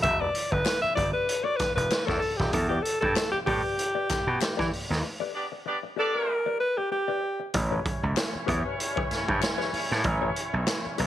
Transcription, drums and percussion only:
0.03 kick, closed hi-hat
0.35 closed hi-hat
0.52 kick
0.66 snare, clap, closed hi-hat
0.97 kick, closed hi-hat
1.29 closed hi-hat
1.59 kick, snare, clap, closed hi-hat
1.78 closed hi-hat
1.90 snare, clap, closed hi-hat
2.08 kick, snare
2.22 open hi-hat
2.40 kick, snare
2.53 kick, closed hi-hat
2.85 closed hi-hat
3.02 kick
3.16 snare, clap, closed hi-hat
3.47 kick, open hi-hat
3.79 closed hi-hat
4.09 kick, snare, clap, closed hi-hat
4.41 snare, clap, closed hi-hat
4.59 kick, snare
4.73 open hi-hat
4.92 snare
7.54 kick, closed hi-hat
7.86 kick, closed hi-hat
8.17 snare, clap, closed hi-hat
8.48 kick, closed hi-hat
8.80 closed hi-hat
8.97 kick
9.11 snare, closed hi-hat
9.28 kick
9.42 snare, clap, closed hi-hat
9.61 snare
9.74 open hi-hat
9.92 snare
10.04 kick, closed hi-hat
10.36 closed hi-hat
10.67 snare, clap, closed hi-hat
10.98 closed hi-hat

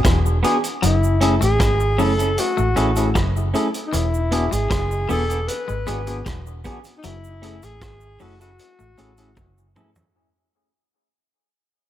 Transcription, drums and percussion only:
0.05 kick, cross-stick, closed hi-hat, cabasa
0.26 cabasa
0.44 closed hi-hat, cabasa
0.64 closed hi-hat, cabasa
0.83 closed hi-hat, cabasa
1.04 cabasa
1.21 closed hi-hat, cabasa
1.42 closed hi-hat, cabasa
1.60 kick, cross-stick, closed hi-hat, cabasa
1.80 cabasa
1.99 open hi-hat, cabasa
2.19 closed hi-hat, cabasa
2.38 closed hi-hat, cabasa
2.58 cabasa
2.77 closed hi-hat, cabasa
2.96 closed hi-hat, cabasa
3.15 kick, cross-stick, closed hi-hat, cabasa
3.37 cabasa
3.55 closed hi-hat, cabasa
3.74 closed hi-hat, cabasa
3.93 closed hi-hat, cabasa
4.14 cabasa
4.32 closed hi-hat, cabasa
4.52 closed hi-hat, cabasa
4.71 kick, cross-stick, closed hi-hat, cabasa
4.91 cabasa
5.10 open hi-hat, cabasa
5.30 closed hi-hat, cabasa
5.48 closed hi-hat, cabasa
5.69 cabasa
5.87 closed hi-hat, cabasa
6.07 closed hi-hat, cabasa
6.26 kick, cross-stick, closed hi-hat, cabasa
6.47 cabasa
6.64 kick, closed hi-hat, cabasa
6.84 closed hi-hat, cabasa
7.03 closed hi-hat, cabasa
7.24 cabasa
7.43 closed hi-hat, cabasa
7.63 closed hi-hat, cabasa
7.82 kick, cross-stick, closed hi-hat, cabasa
8.00 cabasa
8.20 open hi-hat, cabasa
8.41 closed hi-hat, cabasa
8.59 closed hi-hat, cabasa
8.79 cabasa
8.98 closed hi-hat, cabasa
9.17 closed hi-hat, cabasa
9.37 kick, high tom, cabasa
9.58 cabasa
9.76 mid tom, cabasa
9.95 floor tom, cabasa

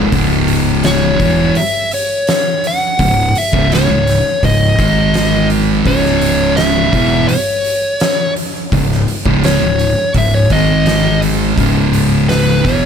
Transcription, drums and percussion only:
0.12 kick, open hi-hat
0.48 open hi-hat
0.83 snare, open hi-hat
1.20 kick, open hi-hat
1.55 open hi-hat
1.91 open hi-hat
2.27 snare, open hi-hat
2.64 open hi-hat
2.99 kick, open hi-hat
3.35 open hi-hat
3.53 kick
3.72 snare, open hi-hat
4.07 snare, open hi-hat
4.43 kick, open hi-hat
4.79 kick, open hi-hat
5.14 snare, open hi-hat
5.50 open hi-hat
5.86 kick, open hi-hat
6.05 snare
6.21 open hi-hat
6.57 snare, open hi-hat
6.93 kick, open hi-hat
7.29 open hi-hat
7.64 open hi-hat
8.00 snare, open hi-hat
8.36 open hi-hat
8.72 kick, open hi-hat
8.91 snare
9.08 open hi-hat
9.26 kick
9.44 snare, open hi-hat
9.79 open hi-hat
10.14 kick, open hi-hat
10.50 kick, open hi-hat
10.86 snare, open hi-hat
11.22 open hi-hat
11.58 kick, open hi-hat
11.93 open hi-hat
12.29 snare, open hi-hat
12.65 kick, snare, open hi-hat

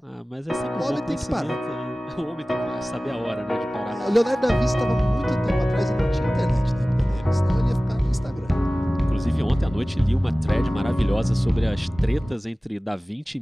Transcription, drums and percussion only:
4.50 kick
4.99 kick
5.50 kick
5.99 kick
6.50 kick
6.99 kick
7.50 kick
7.99 kick
8.50 kick
9.00 kick
9.50 kick
9.99 kick
10.49 kick
10.99 kick
11.49 kick
11.99 kick

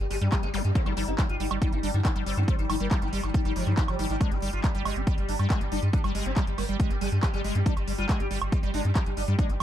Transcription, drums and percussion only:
0.11 open hi-hat
0.21 closed hi-hat
0.32 kick, clap, closed hi-hat, high woodblock
0.43 closed hi-hat
0.54 open hi-hat
0.65 closed hi-hat
0.75 kick, closed hi-hat
0.86 closed hi-hat, high woodblock
0.97 open hi-hat
1.08 closed hi-hat
1.19 kick, clap, closed hi-hat
1.29 closed hi-hat
1.40 open hi-hat
1.51 closed hi-hat, high woodblock
1.62 kick, closed hi-hat
1.72 closed hi-hat
1.83 open hi-hat
2.05 kick, clap, closed hi-hat, high woodblock
2.16 closed hi-hat
2.26 open hi-hat
2.37 closed hi-hat
2.48 kick, closed hi-hat
2.59 closed hi-hat
2.70 open hi-hat, high woodblock
2.80 closed hi-hat
2.91 kick, clap, closed hi-hat
3.02 closed hi-hat
3.13 open hi-hat
3.24 closed hi-hat, high woodblock
3.34 kick, closed hi-hat
3.45 closed hi-hat
3.56 open hi-hat
3.67 closed hi-hat
3.77 kick, clap, closed hi-hat
3.88 closed hi-hat, high woodblock
3.99 open hi-hat
4.10 closed hi-hat
4.21 kick, closed hi-hat, high woodblock
4.31 closed hi-hat
4.42 open hi-hat
4.53 closed hi-hat
4.64 kick, clap, closed hi-hat
4.75 closed hi-hat
4.85 open hi-hat, high woodblock
4.96 closed hi-hat
5.07 kick, closed hi-hat
5.18 closed hi-hat
5.29 open hi-hat
5.39 closed hi-hat, high woodblock
5.50 kick, clap, closed hi-hat
5.61 closed hi-hat
5.72 open hi-hat
5.83 closed hi-hat
5.93 kick, closed hi-hat
6.04 closed hi-hat, high woodblock
6.15 open hi-hat
6.26 closed hi-hat
6.36 kick, clap, closed hi-hat
6.47 closed hi-hat
6.58 open hi-hat, high woodblock
6.69 closed hi-hat
6.80 kick, closed hi-hat
6.90 closed hi-hat
7.01 open hi-hat
7.12 closed hi-hat
7.23 kick, clap, closed hi-hat, high woodblock
7.34 closed hi-hat
7.44 open hi-hat
7.55 closed hi-hat
7.66 kick, closed hi-hat
7.77 closed hi-hat, high woodblock
7.88 open hi-hat
7.98 closed hi-hat
8.09 kick, clap, closed hi-hat
8.20 closed hi-hat
8.31 open hi-hat
8.42 closed hi-hat, high woodblock
8.52 kick, closed hi-hat
8.63 closed hi-hat
8.74 open hi-hat
8.85 closed hi-hat
8.96 kick, clap, closed hi-hat, high woodblock
9.06 closed hi-hat
9.17 open hi-hat
9.28 closed hi-hat
9.39 kick, closed hi-hat
9.49 closed hi-hat

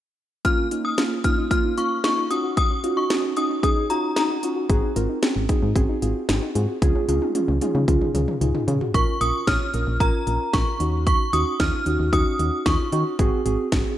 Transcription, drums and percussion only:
0.45 kick, closed hi-hat
0.71 closed hi-hat
0.98 snare, closed hi-hat
1.24 kick, closed hi-hat
1.51 kick, closed hi-hat
1.78 closed hi-hat
2.04 snare, closed hi-hat
2.31 closed hi-hat
2.57 kick, closed hi-hat
2.84 closed hi-hat
3.10 snare, closed hi-hat
3.37 closed hi-hat
3.63 kick, closed hi-hat
3.90 closed hi-hat
4.16 snare, closed hi-hat
4.43 closed hi-hat
4.70 kick, closed hi-hat
4.96 closed hi-hat
5.23 snare, closed hi-hat
5.49 kick, closed hi-hat
5.76 kick, closed hi-hat
6.02 closed hi-hat
6.29 snare, closed hi-hat
6.55 closed hi-hat
6.82 kick, closed hi-hat, high tom
6.95 high tom
7.09 closed hi-hat, high tom
7.22 high tom
7.35 closed hi-hat, mid tom
7.48 mid tom
7.61 closed hi-hat, mid tom
7.75 mid tom
7.88 kick, closed hi-hat, mid tom
8.01 mid tom
8.15 closed hi-hat, mid tom
8.28 mid tom
8.41 closed hi-hat, floor tom
8.55 floor tom
8.68 closed hi-hat, floor tom
8.81 floor tom
8.94 kick, closed hi-hat
9.21 closed hi-hat
9.47 kick, snare, closed hi-hat
9.74 closed hi-hat
10.00 kick, closed hi-hat
10.27 closed hi-hat
10.54 kick, snare, closed hi-hat
10.80 closed hi-hat
11.07 kick, closed hi-hat
11.33 closed hi-hat
11.60 kick, snare, closed hi-hat
11.86 closed hi-hat
12.13 kick, closed hi-hat
12.39 closed hi-hat
12.66 kick, snare, closed hi-hat
12.92 closed hi-hat
13.19 kick, closed hi-hat
13.46 closed hi-hat
13.72 kick, snare, closed hi-hat

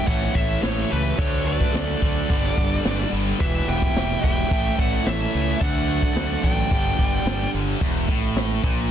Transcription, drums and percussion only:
0.07 kick, open hi-hat
0.21 snare
0.35 kick, open hi-hat
0.63 snare, open hi-hat
0.91 open hi-hat
1.19 kick, open hi-hat
1.47 open hi-hat
1.60 kick
1.75 snare, open hi-hat
2.02 kick, open hi-hat
2.30 kick, open hi-hat
2.44 snare
2.58 kick, open hi-hat
2.85 snare, open hi-hat
3.13 open hi-hat
3.40 kick, open hi-hat
3.68 open hi-hat
3.82 kick
3.96 snare, open hi-hat
4.24 kick, open hi-hat
4.51 kick, open hi-hat
4.66 snare
4.79 kick, open hi-hat
5.07 snare, open hi-hat
5.34 open hi-hat
5.61 kick, open hi-hat
5.89 open hi-hat
6.02 kick
6.16 snare, open hi-hat
6.44 kick, open hi-hat
6.71 kick, open hi-hat
6.99 kick, open hi-hat
7.27 snare, open hi-hat
7.55 open hi-hat
7.81 kick, crash
8.09 kick
8.36 snare, crash
8.64 kick

